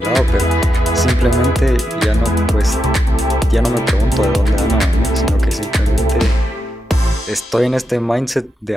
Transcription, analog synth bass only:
0.28 E2
0.39 E2
0.98 E2
1.21 E2
2.14 E2
2.26 E2
2.49 C2
2.84 C2
3.07 C2
3.42 C2
4.00 C2
4.12 C2
4.35 C2
4.70 C2
4.93 C2
5.28 C2
5.86 C2
5.98 C2
6.21 A1
6.91 A1

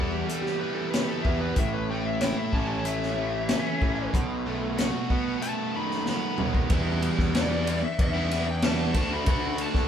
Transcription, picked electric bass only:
Already playing: E2
1.26 E2
1.57 A1
2.53 A1
3.82 A1
4.14 B1
5.10 B2
6.40 D#2
6.70 E2
7.19 E2
7.99 E2
8.94 D2
9.28 D2
9.74 D2

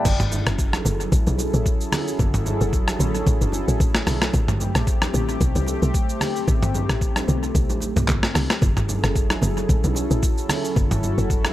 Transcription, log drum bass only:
0.05 F#1
0.47 F#1
0.86 F#1
1.12 A1
1.27 B1
1.54 A1
2.19 F#1
2.61 F#1
3.00 A1
3.27 A1
3.42 F#1
3.68 A1
3.80 A1
4.07 B1
4.34 A1
4.75 A1
5.14 A1
5.41 B1
5.56 C2
5.82 B1
6.48 A1
6.89 A1
7.28 B1
7.55 B1
7.70 A1
7.96 B1
8.08 B1
8.35 C2
8.62 F#1
9.04 F#1
9.42 F#1
9.69 A1
9.84 B1
10.11 A1
10.76 F#1
11.18 F#1

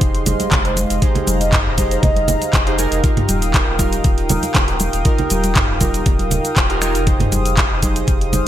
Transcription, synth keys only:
Already playing: D#4 G4 G#4 C5
1.02 D#4 G4 G#4 C5
1.78 D#4 G4 G#4 C5
2.67 D#4 G4 G#4 C5
2.79 D#4 G4 G#4 A#4
3.04 D#4 F4 G4 A#4
3.79 D#4 F4 G4 A#4
5.05 D#4 F4 G4 A#4
5.81 D#4 F4 G4 A#4
6.70 D#4 F4 G4 A#4
6.82 D#4 F4 G4 A#4
7.07 D#4 G4 G#4 C5
7.83 D#4 G4 G#4 C5

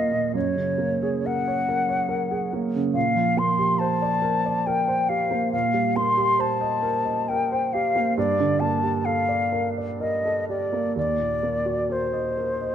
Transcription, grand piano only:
Already playing: D#2 A#3 F4 A#4 D#5
0.12 A#2
0.34 F#2
0.55 C#3
0.78 A#3
1.03 G#4
1.25 A#4
1.48 C#5
1.69 A#4
1.89 C#5
2.09 A#4
2.31 G#4
2.53 A#3
2.74 C#3
2.94 A#2
3.15 F3
3.37 A#3
3.59 G4
3.80 C5
4.02 D5
4.22 A#4
4.46 D5
4.67 A#4
4.88 C5
5.09 G4
5.31 A#3
5.53 A#2
5.74 G3
5.96 A#3
6.17 G4
6.39 C5
6.61 D#5
6.83 A#4
7.05 D#5
7.30 A#4
7.52 C5
7.74 G4
7.96 A#3
8.17 G2
8.39 D3
8.61 A#3
8.83 G4
9.06 A4
9.29 D5
9.52 A#4
9.78 D5
10.00 A#4
10.25 A4
10.49 G4
10.73 A#3
10.96 D#2
11.18 A#2
11.43 A#3
11.66 F#4
11.90 A#4
12.13 D#5
12.37 A#4
12.61 D#5

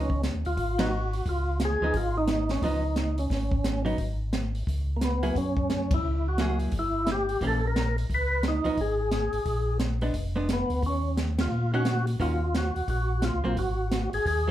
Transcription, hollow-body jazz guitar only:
0.79 F3 B3 D#4
1.82 F3 B3 D#4
2.64 F3 B3 D#4
3.85 F#3 B3 D#4
5.23 F#3 A#3 E4 G#4
6.40 F#3 A#3 E4 G#4
7.42 E3 A#3 C#4
8.64 F3 B3 D#4
10.02 G#3 B3 D4
10.36 G#3 B3 D4
11.74 D#3 A#3 C#4 F#4
12.20 D#3 A#3 C#4 F#4
13.44 F#3 A#3 C4
14.48 F#3

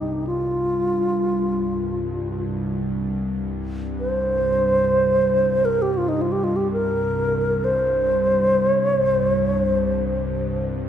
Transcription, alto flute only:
Already playing: D#4
0.27 F4
4.00 C5
5.65 A#4
5.82 G4
5.94 F4
6.09 D#4
6.21 F4
6.32 G4
6.44 F4
6.56 G4
6.73 A#4
7.64 C5
8.73 C#5
9.03 C5
9.35 C#5
9.64 C5

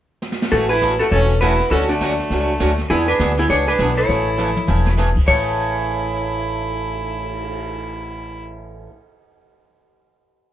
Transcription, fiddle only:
0.52 A3
0.70 E4
1.01 A3
1.11 C#4
1.41 E4
1.71 C#4
1.89 A3
2.89 B3
3.07 D4
3.37 B3
3.50 D4
3.68 D4
3.96 E4
5.27 E4

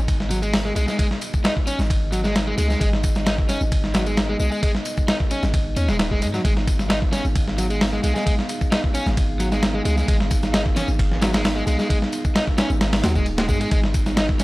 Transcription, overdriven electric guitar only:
0.31 F#3
0.42 G#3
0.65 G#3
0.76 G#3
0.88 G#3
0.98 G#3
1.44 D#4
1.67 C#4
2.12 F#3
2.24 G#3
2.47 G#3
2.58 G#3
2.70 G#3
2.80 G#3
3.26 D#4
3.49 C#4
3.94 F#3
4.06 G#3
4.29 G#3
4.40 G#3
4.52 G#3
4.63 G#3
5.08 D#4
5.31 C#4
5.77 C#4
5.89 G#3
6.12 G#3
6.22 G#3
6.34 F#3
6.45 G#3
6.90 D#4
7.12 C#4
7.58 F#3
7.70 G#3
7.93 G#3
8.04 G#3
8.15 G#3
8.26 G#3
8.71 D#4
8.94 C#4
9.40 F#3
9.52 G#3
9.74 G#3
9.85 G#3
9.97 G#3
10.08 G#3
10.53 D#4
10.76 C#4
11.21 F#3
11.33 G#3
11.56 G#3
11.67 G#3
11.79 G#3
11.89 G#3
12.35 D#4
12.58 C#4
13.04 F#3
13.16 G#3
13.38 G#3
13.49 G#3
13.61 G#3
13.72 G#3
14.17 D#4
14.40 C#4

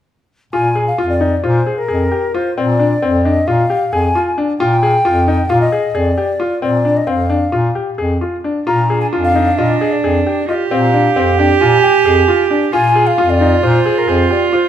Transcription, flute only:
0.53 G#5
0.87 F5
1.09 D5
1.37 D5
1.44 C5
1.78 A#4
2.35 C5
2.57 D5
3.25 D#5
3.47 F5
3.93 G#5
4.59 G5
5.49 F5
5.61 D#5
5.95 D5
6.63 D5
6.97 D#5
7.07 F5
8.67 A#5
9.01 G#5
9.24 F5
9.58 D#5
9.92 D5
10.48 D#5
10.71 F5
11.38 G5
11.61 G#5
12.73 G#5
13.07 F5
13.30 D5
13.63 C5
13.98 A#4
14.09 C5
14.32 D5
14.54 C5

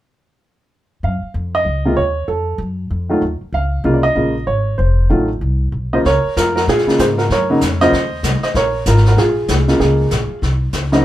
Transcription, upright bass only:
1.03 F#2
1.23 muted upright bass stroke
1.34 F2
1.65 C#2
1.96 D#2
2.28 F2
2.58 F#2
2.91 F2
3.22 D#2
3.41 muted upright bass stroke
3.52 C#2
3.84 C2
4.16 A#1
4.47 G#1
4.79 F1
5.10 A1
5.41 C2
5.72 B1
6.05 C#2
6.24 muted upright bass stroke
6.37 F2
6.68 A#2
6.87 muted upright bass stroke
6.99 G#2
7.30 F#2
7.61 F2
7.93 D#2
8.23 C2
8.42 muted upright bass stroke
8.54 A#1
8.86 G#1
9.17 A#1
9.49 C2
9.80 C#2
10.11 A#1
10.30 muted upright bass stroke
10.42 C2
10.73 C#2

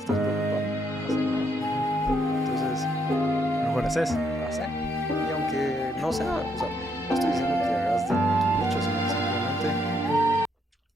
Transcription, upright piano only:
Already playing: A#3 G4 A4
0.09 G#2
1.09 C4 D#4 G#4
2.08 C4 G4 G#4
3.09 C4 G4 G#4
4.09 D#2
5.09 D4 D#4 G4
6.10 D2
6.60 A5
7.10 C4 D4 F4 G5
7.35 F5
7.60 D5
8.10 G1 G2
8.60 A#3
9.09 D4
9.59 A#3
10.08 D3

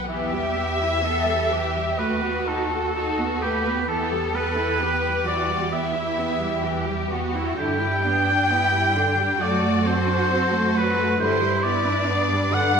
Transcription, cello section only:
0.10 G4
1.05 A4
1.52 G4
1.99 F#4
2.95 F#4
3.43 B4
3.89 A4
4.80 G4
5.26 F#4
5.72 E4
6.64 G4
7.11 F#4
7.58 E4
8.05 D4
8.52 E4
8.97 D4
9.42 F#4
11.21 E4
12.09 D4

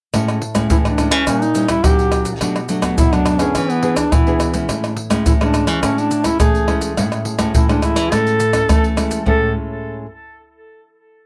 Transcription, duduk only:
0.71 E4
0.86 D4
1.12 C#4
1.42 D#4
1.69 E4
1.85 G4
2.98 E4
3.13 D4
3.39 C#4
3.70 B3
3.97 D4
4.14 E4
5.27 E4
5.41 D4
5.68 C#4
5.99 D4
6.25 E4
6.40 G#4
7.56 E4
7.70 D4
7.83 E4
8.12 A4
9.26 A4

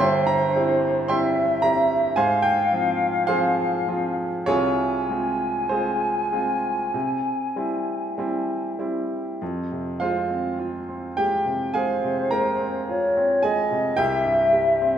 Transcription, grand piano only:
0.00 G1 G2 E5 G5 C6
0.27 A#5
0.56 G3 C4 E4
1.08 G3 C4 E4 E5 G5 C6
1.62 G3 C4 E4 A#5
2.16 G#2 C5 F5 G#5
2.42 G5
2.73 F3 C4 F4
3.27 F3 C4 F4 G#4 C5 F5
3.88 F3 C4 F4
4.46 C2 C3 F4 G#4 C#5
5.10 G#3 C4 F4
5.69 G#3 C4 F4 G#4 C5
6.32 G#3 C4 F4
6.94 C3
7.56 G3 C4 E4
8.18 G3 C4 E4
8.79 G3 C4 E4
9.42 F2
9.72 C3
10.00 G#3 F4 C5 F5
10.31 C4
10.59 F4
10.88 C4
11.17 G#3 G4 G5
11.46 C3
11.74 G#3 G#4 F5 G#5
12.04 C3
12.31 G#3 A#4 A#5
12.61 C4
12.89 F4
13.17 C4
13.43 G#3 G#4 G#5
13.71 C3
13.97 C2 G4 E5 G5
14.25 G2
14.53 G3
14.82 C4

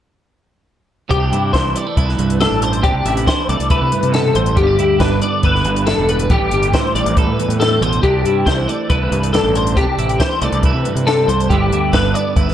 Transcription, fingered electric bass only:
1.11 C2
1.32 G2
1.53 C2
1.97 C2
2.19 C2
2.51 A1
2.94 C2
3.05 A1
3.49 C2
3.60 C2
3.82 C3
4.03 C3
4.35 A1
4.57 G1
4.79 D2
5.00 G1
5.43 G1
5.65 G1
5.98 E1
6.30 A1
6.41 A1
6.52 G1
6.94 A1
7.05 A1
7.27 A2
7.49 A2
7.81 A1
8.03 C2
8.25 G2
8.46 C2
8.90 C2
9.12 C2
9.43 A1
9.87 C2
9.98 A1
10.42 C2
10.52 C2
10.74 C3
10.95 C3
11.28 C2
11.50 G1
11.71 D2
11.93 G1
12.36 G1

